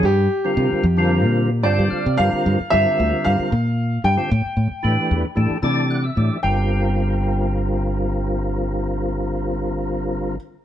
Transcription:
<<
  \new Staff \with { instrumentName = "Grand piano" } { \time 4/4 \key g \dorian \tempo 4 = 113 g'2. d''4 | f''4 e''4 f''4. g''8~ | g''2. r4 | g''1~ |
g''1 | }
  \new Staff \with { instrumentName = "Tonewheel organ" } { \time 4/4 \key g \dorian << { r2. g''8 f''8 | r1 | r2 r8 a''8 fis''16 e''8. | r1 |
r1 | } \\ { r8. <d g c' f' bes'>8. r16 <d g c' f' bes'>4 r16 <d g c' f' a'>8. r16 | <d g c' f' bes'>8. r16 <d g c' f' bes'>4. r4 r16 <d g c' f' a'>16 | r4 <e a d' g' b'>8. r16 <e a d' g' a'>8 <e a d' g' d''>8. r16 <e a d' g' d''>8 | <d g c' f' bes'>1~ |
<d g c' f' bes'>1 | } >> }
  \new Staff \with { instrumentName = "Fingered electric bass" } { \clef bass \time 4/4 \key g \dorian g,8 r8 c16 r16 f,8. bes,8. g,16 g,16 r16 c16 | g,16 r16 g,16 r16 g,16 r16 d,16 r16 g,16 r16 bes,4 g,16 r16 | a,16 r16 a,16 r16 a,16 r16 e,16 r16 a,16 r16 c4 a,16 r16 | g,,1~ |
g,,1 | }
>>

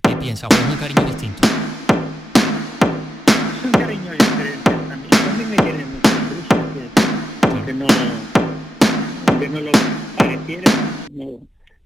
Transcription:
\new DrumStaff \with { instrumentName = "Drums" } \drummode { \time 4/4 \tempo 4 = 130 bd4 <bd sn>4 bd4 <bd sn>4 | bd4 <bd sn>4 bd4 <bd sn>4 | bd4 <bd sn>4 bd4 <bd sn>4 | bd4 <bd sn>4 bd4 <bd sn>4 |
bd4 <bd sn>4 bd4 <bd sn>4 | bd4 <bd sn>4 bd4 <bd sn>4 | }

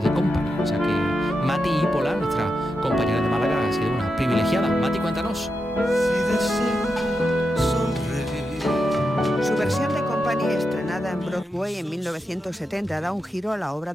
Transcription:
<<
  \new Staff \with { instrumentName = "Cor anglais" } { \time 4/4 \key d \lydian \tempo 4 = 84 r4 f'8. d''16 cis''8. b'16 a'8. a'16 | fis'4. e'2 r8 | b'4 gis'8 b'8 b'8 a'8 r4 | d''4 b'8 cis''8 cis''8 b'8 r4 | }
  \new Staff \with { instrumentName = "String section" } { \time 4/4 \key d \lydian << { <d' a'>1 | <cis' a'>2 <b gis''>2~ | <b gis''>1 | <d' a'>1 | } \\ { f1 | e1~ | e1 | fis1 | } >> }
  \new Staff \with { instrumentName = "Upright piano" } { \time 4/4 \key d \lydian <f a d' a' d''>8 r16 <f a d' a' d''>4~ <f a d' a' d''>16 r8 <f a d' a' d''>4 r8 | <a cis' e' cis'' e''>8 r16 <a cis' e' cis'' e''>4~ <a cis' e' cis'' e''>16 <gis b e' b' e''>8 <gis b e' b' e''>4 r8 | <gis b e' b' e''>8 r16 <gis b e' b' e''>4~ <gis b e' b' e''>16 r8 <b e' b' e''>4 r8 | <fis a d' a' d''>8 r16 <fis a d' a' fis''>4~ <fis a d' a' fis''>16 r8 <fis a d' a' d''>4 r8 | }
  \new Staff \with { instrumentName = "Upright piano" } { \clef bass \time 4/4 \key d \lydian <d, d>1 | <e, e>2 <e, e>2~ | <e, e>2 <e, e>2 | <d, d>1 | }
>>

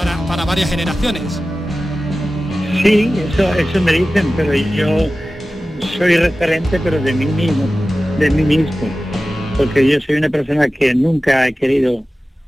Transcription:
<<
  \new Staff \with { instrumentName = "Tonewheel organ" } { \time 4/4 \key e \mixolydian \tempo 4 = 72 e''16 d''16 cis''8 b'16 a'16 d''4. r4 | <e gis b gis' b'>1~ | <e gis b gis' b'>1 | }
  \new Staff \with { instrumentName = "Tonewheel organ" } { \time 4/4 \key e \mixolydian <d a d'>8 <d a d'>2.~ <d a d'>8 | r1 | r1 | }
  \new Staff \with { instrumentName = "Distorted electric guitar" } { \clef bass \time 4/4 \key e \mixolydian e4 d8 e8 d4 fis8 d8 | e,4. gis,8 r2 | gis,4. fis,4. a,4 | }
  \new Staff \with { instrumentName = "Picked electric bass" } { \clef bass \time 4/4 \key e \mixolydian e,4 d,8 e,8 d,4 fis,8 d,8 | e,,4. gis,,8 r2 | gis,,4. fis,,4. a,,4 | }
  \new DrumStaff \with { instrumentName = "Drums" } \drummode { \time 4/4 <hh bd>8 bd8 <hh sn>4 sn8 sn8 sn16 sn16 sn16 sn16 | <cymc bd>8 cymr16 sn16 <cymr sn>8 cymr8 <bd cymr>8 <cymr sn>8 <cymr sn>8 <bd cymr>16 sn16 | <bd cymr>8 cymr16 sn16 <cymr sn>8 cymr8 <bd cymr>8 cymr8 <cymr sn>8 <bd cymr>8 | }
>>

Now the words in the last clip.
para, varias generaciones. Sí, eso, eso me dicen, pero yo soy referente, pero de mí mismo, de mí mismo, porque yo soy una persona que nunca he querido